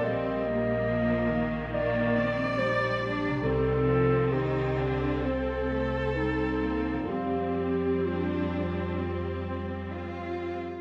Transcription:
<<
  \new Staff \with { instrumentName = "Clarinet" } { \time 4/4 \key ees \lydian \tempo 4 = 65 ees''2 d''4 c''8 r8 | a'4 g'4 c''4 ees'4 | g'4 f'2 r4 | }
  \new Staff \with { instrumentName = "Cello section" } { \time 4/4 \key ees \lydian g8 bes4. bes8 c'8 ees'8 d'8 | c'4 ees'8 d'8 c'8 a8 g8 bes8 | c'4 d'4 c'4 f'4 | }
  \new Staff \with { instrumentName = "Harp" } { \clef bass \time 4/4 \key ees \lydian <bes, g c' g'>1 | <c ees g c'>1 | <f g c' f'>1 | }
  \new Staff \with { instrumentName = "Viola section" } { \clef bass \time 4/4 \key ees \lydian << { c'8 bes4. bes8 d''4. | c'2. c'4 | c'2.~ c'8. r16 | } \\ { g4 f8 ees4. g4 | g8 f8 ees8 d8 a'2 | g2.~ g8. r16 | } >> }
  \new Staff \with { instrumentName = "Double bass section" } { \clef bass \time 4/4 \key ees \lydian bes,,1 | c,1 | f,2.~ f,8. r16 | }
>>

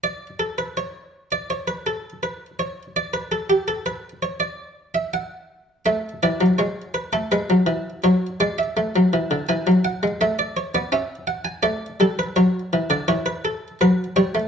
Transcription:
<<
  \new Staff \with { instrumentName = "Harpsichord" } { \time 4/4 \key a \mixolydian \tempo 4 = 83 d''8 a'16 b'16 cis''8. d''16 cis''16 b'16 a'8 b'8 cis''8 | d''16 b'16 a'16 g'16 a'16 b'8 cis''16 d''8. e''16 fis''4 | e''8 d''8 cis''8 b'16 a'16 b'4 cis''8 d''16 e''16~ | e''4 gis''8 fis''8 e''16 d''16 cis''16 d''16 e''8 fis''16 gis''16 |
d''8 a'16 b'16 cis''8. d''16 cis''16 b'16 a'8 b'8 cis''8 | }
  \new Staff \with { instrumentName = "Harpsichord" } { \clef bass \time 4/4 \key a \mixolydian r1 | r1 | a8 e16 fis16 gis8. a16 gis16 fis16 e8 fis8 gis8 | a16 fis16 e16 d16 e16 fis8 gis16 a8. b16 cis'4 |
a8 g8 fis8 e16 d16 e4 fis8 g16 a16 | }
>>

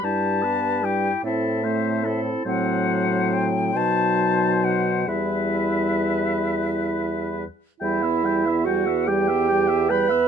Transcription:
<<
  \new Staff \with { instrumentName = "Flute" } { \time 6/8 \key e \minor \tempo 4. = 47 a''4 g''8 e''4. | fis''4 g''8 a''4 fis''8 | e''2~ e''8 r8 | e''4 fis''8 g''4 b''8 | }
  \new Staff \with { instrumentName = "Oboe" } { \time 6/8 \key e \minor g'8 b'8 g'8 a'8 c''8 a'8 | c''4. c''4. | b'2~ b'8 r8 | g''16 e''16 g''16 e''16 g''16 e''16 g''16 e''16 g''16 e''16 g''16 e''16 | }
  \new Staff \with { instrumentName = "Clarinet" } { \time 6/8 \key e \minor e'8 g'8 e'8 e'8 c'8 e'8 | c'8. c'8. dis'4. | e'2~ e'8 r8 | e'4 fis'8 g'4 b'8 | }
  \new Staff \with { instrumentName = "French horn" } { \clef bass \time 6/8 \key e \minor g8 b8 g8 c'8 a8 c'8 | fis4. fis4. | g2~ g8 r8 | g16 b16 g16 b16 g16 b16 g16 b16 g16 b16 g16 b16 | }
  \new Staff \with { instrumentName = "Bassoon" } { \clef bass \time 6/8 \key e \minor g,4. a,4. | a,4. b,4. | e,2~ e,8 r8 | e,2. | }
>>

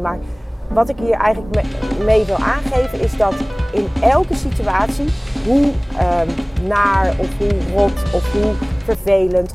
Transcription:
<<
  \new Staff \with { instrumentName = "Synth pluck" } { \time 4/4 \key b \phrygian \tempo 4 = 161 r1 | r8. b'8 d''16 d''16 r4. e''16 e''16 r16 | r8. d''8 b'16 b'16 r2 r16 | r1 |
r1 | r8. b'8 d''16 d''16 r16 b'16 b'16 b'8 r4 | }
  \new Staff \with { instrumentName = "Synth stab" } { \time 4/4 \key b \phrygian <fis a b d'>16 r4. <fis a b d'>8 r16 <fis a b d'>16 r8 <fis a b d'>16 <fis a b d'>16 r16 | r1 | r1 | r1 |
r1 | r1 | }
  \new Staff \with { instrumentName = "808-style bass" } { \clef bass \time 4/4 \key b \phrygian b,,2 r2 | e,,2. d,,4~ | d,,4. r4 b,,8 e,,4 | e,,2. d,,4~ |
d,,4. r4 b,,8 e,,4 | b,,2. a,,4 | }
  \new DrumStaff \with { instrumentName = "Drums" } \drummode { \time 4/4 r4 r4 r4 r4 | <bd cymr>16 sn16 cymr16 sn16 <cymr sn>16 sn16 <hho bd>8 cymr16 sn16 <cymr sn>16 sn16 <cymr sn>16 bd16 cymr16 sn16 | <bd cymr>16 sn16 cymr16 sn16 <cymr sn>8 <bd cymr>16 cymr16 <cymr sn>16 bd16 <cymr sn>16 <cymr sn>16 bd16 cymr16 <cymr sn>16 bd16 | <bd cymr>16 sn16 cymr16 sn16 <cymr sn>16 sn16 <hho bd>8 cymr16 sn16 cymr16 sn16 <cymr sn>16 bd16 cymr16 sn16 |
<bd cymr>16 sn16 cymr16 sn16 <cymr sn>8 <bd cymr>16 cymr16 cymr16 sn16 cymr16 sn16 cymr16 sn16 cymr16 sn16 | <bd cymr>16 sn16 cymr16 sn16 <cymr sn>16 sn16 <hho bd>8 cymr16 sn16 <cymr sn>16 sn16 <cymr sn>16 bd16 cymr16 sn16 | }
>>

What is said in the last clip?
maar wat ik hier eigenlijk mee wil aangeven is dat in elke situatie, hoe um, naar of hoe rot of hoe vervelend